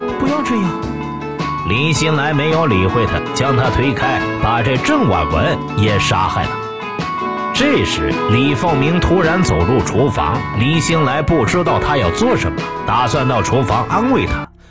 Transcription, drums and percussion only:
0.08 closed hi-hat, muted conga, low conga, low agogo, maracas
0.18 high conga
0.26 snare, closed hi-hat, maracas
0.38 low conga
0.45 closed hi-hat, muted conga, high conga, low conga, low agogo
0.64 closed hi-hat, low conga, low agogo, maracas
0.74 low conga, maracas
0.82 kick, closed hi-hat, muted conga, high conga, maracas
1.01 closed hi-hat, low conga, low agogo, maracas
1.11 high conga, maracas
1.20 closed hi-hat, muted conga
1.31 maracas
1.39 snare, closed hi-hat, low conga, low agogo, maracas
1.50 high conga
1.58 kick, closed hi-hat, maracas
1.69 low conga
1.76 closed hi-hat, high conga, low agogo, maracas
1.87 low conga
1.95 kick, closed hi-hat, muted conga, low conga, low agogo, maracas
2.04 high conga, low conga
2.15 closed hi-hat
2.33 closed hi-hat, low agogo, maracas
2.41 high conga
2.51 snare, closed hi-hat, low conga, maracas
2.60 low conga, maracas
2.70 closed hi-hat, muted conga, high conga, low conga, low agogo, maracas
2.80 low conga
2.89 closed hi-hat, low agogo
2.99 low conga
3.07 kick, closed hi-hat, muted conga, high conga, low conga, maracas
3.26 closed hi-hat, low conga, low agogo
3.36 high conga, maracas
3.46 closed hi-hat, muted conga
3.64 snare, closed hi-hat, low conga, low agogo, maracas
3.76 high conga
3.82 closed hi-hat, muted conga, maracas
3.93 low conga
4.01 closed hi-hat, high conga, low conga, low agogo, maracas
4.11 low conga, maracas
4.20 kick, closed hi-hat, muted conga, low conga, low agogo, maracas
4.30 high conga, low conga
4.38 closed hi-hat
4.57 closed hi-hat, muted conga, low conga, low agogo, maracas
4.67 high conga
4.75 snare, closed hi-hat, low conga, maracas
4.86 low conga
4.94 closed hi-hat, muted conga, high conga, low conga, low agogo
5.05 low conga
5.13 closed hi-hat, low agogo
5.24 low conga
5.30 kick, closed hi-hat, muted conga, high conga, low conga, maracas
5.49 closed hi-hat, low conga, low agogo
5.60 high conga, maracas
5.68 closed hi-hat, muted conga
5.87 snare, closed hi-hat, low conga, low agogo, maracas
5.99 high conga
6.06 closed hi-hat, muted conga, maracas
6.17 low conga
6.24 closed hi-hat, high conga, low conga, low agogo, maracas
6.37 low conga, maracas
6.43 kick, closed hi-hat, muted conga, low conga, low agogo, maracas
6.54 high conga, low conga
6.62 closed hi-hat
6.80 closed hi-hat, muted conga, low conga, low agogo, maracas
6.99 snare, closed hi-hat, low conga, maracas
7.12 low conga
7.18 closed hi-hat, high conga, low conga, low agogo, maracas
7.37 closed hi-hat, low agogo
7.49 low conga
7.55 kick, closed hi-hat, muted conga, high conga, low conga, maracas
7.74 closed hi-hat, low conga, low agogo
7.85 high conga, maracas
7.93 closed hi-hat, muted conga
8.10 snare, closed hi-hat, low conga, low agogo, maracas
8.21 high conga
8.30 closed hi-hat, muted conga, maracas
8.40 low conga
8.49 closed hi-hat, high conga, low conga, low agogo, maracas
8.59 low conga, maracas
8.67 kick, closed hi-hat, muted conga, low agogo, maracas
8.77 low conga, maracas
8.86 closed hi-hat, maracas
9.04 closed hi-hat, muted conga, low conga, low agogo, maracas
9.13 high conga, low conga
9.23 snare, closed hi-hat, low conga, maracas
9.33 low conga
9.42 closed hi-hat, muted conga, high conga, low agogo
9.60 closed hi-hat, low agogo, maracas
9.70 low conga
9.78 kick, snare, muted conga, high conga, low conga, maracas
9.97 high tom, low conga, low agogo, maracas
10.08 high conga, low conga
10.16 muted conga, low conga, maracas
10.25 maracas
10.35 mid tom, low conga, low agogo, maracas
10.46 high conga
10.54 floor tom, muted conga, low conga
10.64 low conga
10.73 floor tom, high conga, low agogo
10.83 maracas
10.91 kick, closed hi-hat, muted conga, low agogo, maracas
11.02 maracas
11.09 closed hi-hat, low conga
11.20 high conga
11.28 closed hi-hat, muted conga, low agogo
11.38 low conga
11.47 snare, closed hi-hat, maracas
11.58 low conga
11.65 closed hi-hat, muted conga, low agogo
11.76 high conga
11.84 closed hi-hat, low agogo
11.96 maracas
12.02 kick, closed hi-hat, muted conga, low conga, maracas
12.20 closed hi-hat, low agogo
12.33 high conga
12.40 kick, closed hi-hat, muted conga, maracas
12.52 low conga
12.58 snare, closed hi-hat, low agogo, maracas
12.76 closed hi-hat, muted conga
12.88 high conga, low conga, maracas
12.95 closed hi-hat, low conga, low agogo
13.13 kick, closed hi-hat, muted conga, low agogo, maracas
13.26 maracas
13.33 closed hi-hat, low conga
13.44 high conga
13.51 closed hi-hat, muted conga, low agogo
13.63 low conga
13.70 snare, closed hi-hat, maracas
13.82 low conga
13.90 closed hi-hat, muted conga, low agogo
14.01 high conga
14.09 closed hi-hat, low agogo
14.18 low conga, maracas
14.26 kick, closed hi-hat, muted conga, low conga, maracas

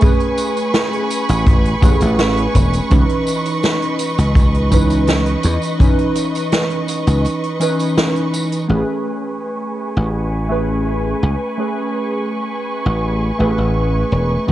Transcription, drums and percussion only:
0.01 kick, closed hi-hat, tambourine
0.20 closed hi-hat
0.38 closed hi-hat, tambourine
0.57 closed hi-hat, tambourine
0.74 snare, closed hi-hat, tambourine
0.93 closed hi-hat
1.10 closed hi-hat, tambourine
1.29 closed hi-hat, tambourine
1.47 kick, closed hi-hat, tambourine
1.65 closed hi-hat
1.82 kick, closed hi-hat, tambourine
2.00 closed hi-hat, tambourine
2.19 snare, closed hi-hat, tambourine
2.37 closed hi-hat
2.55 kick, closed hi-hat, tambourine
2.73 closed hi-hat, tambourine
2.91 kick, closed hi-hat, tambourine
3.09 closed hi-hat
3.27 closed hi-hat, tambourine
3.45 closed hi-hat, tambourine
3.63 snare, closed hi-hat, tambourine
3.82 closed hi-hat
3.99 closed hi-hat, tambourine
4.18 closed hi-hat, tambourine
4.35 kick, closed hi-hat, tambourine
4.54 closed hi-hat
4.72 kick, closed hi-hat, tambourine
4.90 closed hi-hat, tambourine
5.07 snare, closed hi-hat, tambourine
5.26 closed hi-hat
5.43 closed hi-hat, tambourine
5.62 closed hi-hat, tambourine
5.80 kick, closed hi-hat, tambourine
5.99 closed hi-hat
6.15 closed hi-hat, tambourine
6.35 closed hi-hat, tambourine
6.52 snare, closed hi-hat, tambourine
6.70 closed hi-hat
6.88 closed hi-hat, tambourine
7.07 closed hi-hat, tambourine
7.25 closed hi-hat, tambourine
7.44 closed hi-hat
7.61 closed hi-hat, tambourine
7.79 closed hi-hat, tambourine
7.98 snare, closed hi-hat, tambourine
8.16 closed hi-hat
8.34 closed hi-hat, tambourine
8.52 closed hi-hat, tambourine

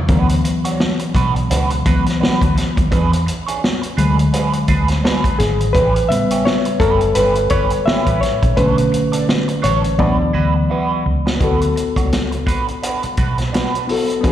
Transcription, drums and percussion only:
0.08 kick, closed hi-hat
0.29 closed hi-hat
0.45 closed hi-hat
0.65 closed hi-hat
0.80 snare
0.99 closed hi-hat
1.15 kick, closed hi-hat
1.36 closed hi-hat
1.51 closed hi-hat
1.70 closed hi-hat
1.86 kick, closed hi-hat
2.06 snare, closed hi-hat
2.23 snare
2.41 kick, closed hi-hat
2.57 snare, closed hi-hat
2.77 kick, closed hi-hat
2.92 kick, closed hi-hat
3.13 closed hi-hat
3.28 closed hi-hat
3.48 closed hi-hat
3.64 snare
3.83 closed hi-hat
3.98 closed hi-hat
4.19 closed hi-hat
4.34 closed hi-hat
4.53 closed hi-hat
4.68 kick, closed hi-hat
4.88 snare, closed hi-hat
5.05 snare
5.24 kick, closed hi-hat
5.40 snare, closed hi-hat
5.61 closed hi-hat
5.75 kick, closed hi-hat
5.96 closed hi-hat
6.12 closed hi-hat
6.31 closed hi-hat
6.47 snare
6.65 closed hi-hat
6.80 kick, closed hi-hat
7.01 closed hi-hat
7.15 closed hi-hat
7.35 closed hi-hat
7.50 kick, closed hi-hat
7.70 closed hi-hat
7.87 snare
8.07 kick, closed hi-hat
8.23 snare, closed hi-hat
8.43 kick, closed hi-hat
8.57 kick, closed hi-hat
8.78 closed hi-hat
8.94 closed hi-hat
9.13 closed hi-hat
9.29 snare
9.48 closed hi-hat
9.64 closed hi-hat
9.84 closed hi-hat
9.99 kick
11.27 snare
11.41 kick, closed hi-hat
11.62 closed hi-hat
11.77 closed hi-hat
11.96 kick, closed hi-hat
12.13 snare, closed hi-hat
12.32 closed hi-hat
12.47 kick, closed hi-hat
12.68 closed hi-hat
12.83 closed hi-hat
13.03 closed hi-hat
13.17 kick, closed hi-hat
13.38 snare, closed hi-hat
13.54 snare, closed hi-hat
13.75 closed hi-hat
13.89 open hi-hat
14.10 closed hi-hat
14.24 kick, closed hi-hat

